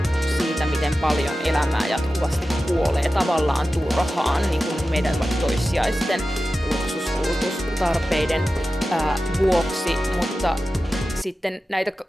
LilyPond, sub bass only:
\new Staff \with { instrumentName = "Sub bass" } { \clef bass \time 4/4 \key ges \major \tempo 4 = 171 des,4 r8 des,2 r8 | des,4 r8 des,2 f,16 aes,,16 | des,4 r8 des,2 r8 | des,4 r8 des,8 bes,,2 |
ges,,4 r8 ges,,2 r8 | ges,,4 r8 ges,,2 bes,,16 ges,16 | ges,,4 r8 ges,,2 r8 | ges,,4 r8 ges,,2 ees,,8 | }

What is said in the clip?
siitä, miten paljon elämää jatkuvasti kuolee tavallaan turhaan, niin kuin meidän vaikka toissijaisten luksuskulutustarpeiden vuoksi, mutta sitten näitä